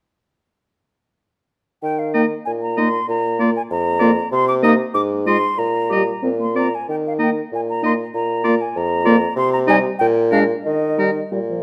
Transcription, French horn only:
2.14 2.25 A#3 medium
2.77 2.88 A#3 medium
3.39 3.50 A#3 medium
4.01 4.12 A#3 medium
4.63 4.74 A#3 medium
5.26 5.37 G#3 medium
5.91 6.02 G3 medium
6.22 6.30 C4 medium
6.39 6.47 A#3 soft
6.55 6.70 C4 medium
7.19 7.30 A#3 medium
7.83 7.94 A#3 medium
8.45 8.55 A#3 medium
9.06 9.17 A#3 medium
9.69 9.79 G3 medium
10.32 10.43 G#3 medium
10.98 11.10 G3 medium
11.32 11.39 G3 medium
11.50 11.63 F3 medium

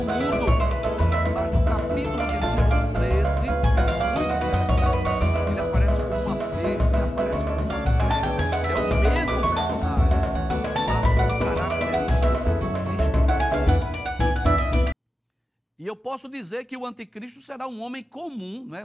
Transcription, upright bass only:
0.00 0.28 E2 loud
0.32 0.44 B1 loud
0.47 0.81 B1 medium
0.84 0.97 B1 medium
1.00 1.33 E2 loud
1.37 1.49 E2 medium
1.52 1.75 E2 medium
1.90 2.02 E2 medium
2.04 2.38 D2 loud
2.43 2.55 A1 medium
2.57 2.91 A1 medium
2.95 3.07 A1 medium
3.10 3.44 C#2 loud
3.48 3.60 C#2 medium
3.63 3.86 G#1 medium
4.00 4.13 D2 medium
4.15 4.49 D#2 medium
4.53 4.65 F#2 loud
4.69 5.02 F#2 loud
5.06 5.18 F#2 medium
5.21 5.55 E2 loud
5.60 5.72 E2 medium
5.75 5.97 B1 medium
6.12 6.47 E3 medium
6.53 6.77 F#2 medium
6.80 7.04 E2 medium
7.06 7.30 D2 medium
7.33 7.66 D2 loud
7.70 7.82 D2 medium
7.85 8.08 A1 loud
8.22 8.35 D3 medium
8.38 8.72 E2 loud
8.76 8.88 B1 medium
8.91 9.25 B1 medium
9.29 9.41 B1 medium
9.44 9.78 E2 medium
9.82 9.94 E2 medium
9.97 10.19 E2 medium
10.34 10.46 E3 medium
10.50 10.83 D2 medium
10.87 10.99 A1 medium
11.02 11.36 A1 loud
11.40 11.52 D#2 medium
11.56 11.89 E2 loud
11.93 12.05 E2 medium
12.08 12.30 B1 loud
12.46 12.58 E2 medium
12.61 12.95 F#2 medium
12.99 13.11 C#2 loud
13.14 13.47 C#2 loud
13.51 13.63 C#2 medium
13.67 13.76 E2 loud
14.19 14.29 E2 loud
14.44 14.55 E2 loud
14.71 14.82 E2 loud

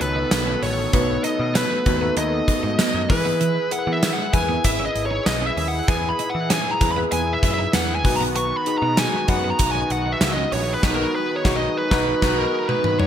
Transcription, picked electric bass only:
0.01 0.24 C#2 loud
0.32 0.55 B1 loud
0.63 0.86 A1 loud
0.94 1.17 B1 loud
1.40 1.63 B2 loud
1.86 2.09 D#2 medium
2.17 2.40 D#2 loud
2.48 muted picked electric bass stroke soft
2.64 2.75 G#2 medium
2.79 muted picked electric bass stroke soft
2.94 3.06 F#2 medium
3.10 3.56 E3 loud
3.87 4.10 E3 loud
4.34 4.57 E2 medium
4.65 4.88 G#1 loud
4.95 5.19 G#1 medium
5.26 5.49 B1 loud
5.57 5.80 D#2 loud
5.88 6.11 E2 loud
6.35 6.58 E3 loud
6.81 7.04 E2 loud
7.12 7.35 E2 loud
7.43 7.66 F#2 medium
7.74 8.05 E2 medium
8.05 8.51 B1 loud
8.82 9.05 B2 loud
9.29 9.52 F#2 medium
9.60 9.83 B1 loud
9.90 10.14 B1 medium
10.21 10.45 C#2 loud
10.52 10.75 A#1 loud
10.83 11.04 B1 loud
11.45 11.66 B1 loud
11.91 12.12 B1 loud
12.22 12.43 B1 loud

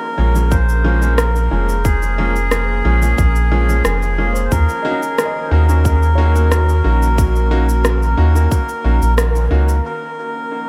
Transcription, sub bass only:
0.18 1.49 A#1 loud
1.52 2.82 F1 medium
2.85 3.14 A#1 loud
3.18 3.82 A#1 loud
3.85 4.49 F1 medium
4.52 4.67 D#2 loud
5.51 6.82 D#2 loud
6.85 8.15 A#1 medium
8.18 8.48 D#2 loud
8.85 9.00 A#1 loud
9.02 9.48 A#1 medium
9.51 9.81 C#2 medium

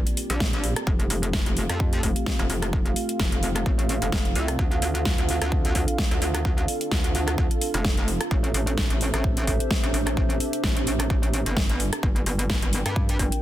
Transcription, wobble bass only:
0.30 0.74 A#1 medium
0.87 1.08 F1 loud
1.10 1.44 F1 loud
1.46 1.67 F1 loud
1.70 2.02 F2 loud
2.03 2.14 F1 loud
2.39 2.48 F1 loud
2.50 2.95 F1 loud
3.20 3.64 F1 medium
3.66 4.00 A1 medium
4.02 4.11 F1 medium
4.12 4.34 F1 loud
4.36 4.57 C2 loud
4.59 4.81 D2 loud
4.82 5.16 D2 loud
5.18 5.40 D2 loud
5.42 5.74 D2 medium
5.75 5.86 D2 loud
6.11 6.20 D2 loud
6.22 6.67 D2 loud
6.92 7.36 D2 medium
7.38 7.49 D2 medium
7.74 8.19 F1 medium
8.31 8.53 A1 loud
8.54 8.88 A1 loud
8.90 9.12 A1 loud
9.14 9.46 A1 loud
9.47 9.58 A1 loud
9.83 9.92 A1 loud
9.94 10.39 A1 loud
10.64 11.08 A1 medium
11.10 11.44 A1 loud
11.46 11.91 G1 loud
12.03 12.25 G1 loud
12.26 12.60 G1 loud
12.62 12.84 G1 loud
12.86 13.18 G2 loud
13.19 13.30 G1 loud

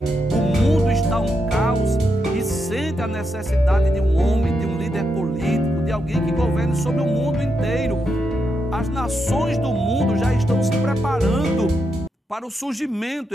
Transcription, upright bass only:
0.07 0.52 A1 medium
0.55 1.48 G1 medium
1.52 1.97 C2 loud
2.01 2.46 G2 medium
2.49 3.42 F2 medium
3.46 3.91 C2 loud
3.95 4.39 C2 medium
4.43 5.36 E2 medium
5.40 5.85 D#2 loud
5.88 6.33 A#1 medium
6.36 7.29 D2 medium
7.34 7.79 A1 loud
7.82 8.27 A1 medium
8.31 9.23 B1 medium
9.27 9.72 A#1 loud
9.75 10.20 F2 medium
10.23 11.16 A1 medium
11.20 11.66 E2 loud
11.69 12.07 E2 medium

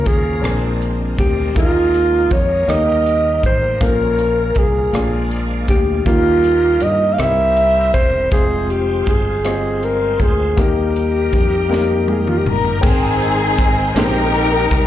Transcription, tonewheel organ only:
0.00 0.44 F3 soft
0.00 0.44 A#3 soft
0.00 0.44 C#4 soft
0.00 0.43 A#4 medium
0.44 1.55 G#3 medium
0.44 1.57 C4 soft
0.44 1.57 D4 soft
0.44 1.56 A#4 medium
1.56 2.69 G#3 soft
1.56 2.68 A#3 soft
1.56 2.68 D#4 soft
1.56 2.69 A#4 medium
2.69 3.81 G3 soft
2.69 3.79 A#3 soft
2.69 3.81 D#4 soft
2.69 2.75 G#4 soft
2.75 3.80 A#4 medium
3.80 4.91 F3 soft
3.80 4.91 A#3 soft
3.80 4.93 C#4 soft
3.80 4.94 A#4 soft
4.91 6.06 F3 soft
4.91 6.05 A#3 soft
4.91 6.06 D4 soft
4.91 4.99 G4 soft
4.99 6.09 G#3 medium
6.05 7.17 G3 soft
6.05 7.19 A#3 soft
6.05 7.19 D#4 soft
6.05 7.17 A#4 medium
7.18 8.31 G3 medium
7.18 8.31 C4 soft
7.18 8.31 E4 soft
7.18 8.31 A#4 medium
8.31 8.39 G3 soft
8.31 10.54 C4 soft
8.31 10.53 F4 soft
8.31 10.54 C5 medium
8.38 10.56 G#3 medium
10.57 12.79 G3 soft
10.57 12.79 A#3 soft
10.57 12.79 D#4 soft
10.57 10.64 A4 soft
10.64 12.82 A#4 medium
12.83 14.86 G#3 medium
12.83 14.86 C4 soft
12.83 14.86 A#4 medium
12.83 14.86 G5 soft

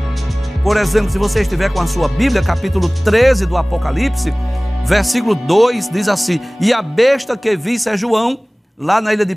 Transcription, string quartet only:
0.00 3.22 C#3 medium
0.00 3.21 B3 medium
0.00 3.21 E4 medium
0.00 3.21 A4 medium
3.21 7.18 B2 medium
3.29 7.26 B3 medium
3.63 7.60 D4 medium
3.72 7.68 F#4 medium

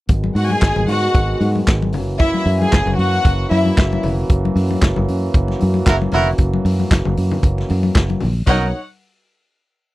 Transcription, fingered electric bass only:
0.09 0.29 G#1 medium
0.35 0.55 G#2 loud
0.62 0.73 G#1 medium
0.76 0.85 G#1 medium
0.88 1.07 G#2 medium
1.15 1.34 G#1 medium
1.41 1.60 G#2 loud
1.68 1.93 G#1 medium
1.93 2.32 F#1 medium
2.46 2.65 F#2 loud
2.73 2.84 F#1 medium
2.86 2.95 F#1 medium
2.98 3.18 F#2 medium
3.25 3.44 F#1 loud
3.51 3.70 F#2 loud
3.78 3.97 F#1 medium
4.04 4.23 F1 medium
4.30 4.49 F#1 medium
4.56 4.75 F#2 loud
4.82 4.93 F#1 medium
4.97 5.05 F#1 loud
5.09 5.28 F#2 medium
5.34 5.54 F#1 medium
5.62 5.81 F#2 loud
5.86 6.06 F#1 medium
6.13 6.32 F1 medium
6.39 6.58 F#1 medium
6.65 6.84 F#2 loud
6.91 7.02 F#1 medium
7.06 7.14 F#1 medium
7.18 7.37 F#2 loud
7.44 7.63 F#1 medium
7.70 7.89 F#2 loud
7.95 8.14 F#1 medium
8.23 8.42 A#1 medium
8.47 8.71 B1 medium

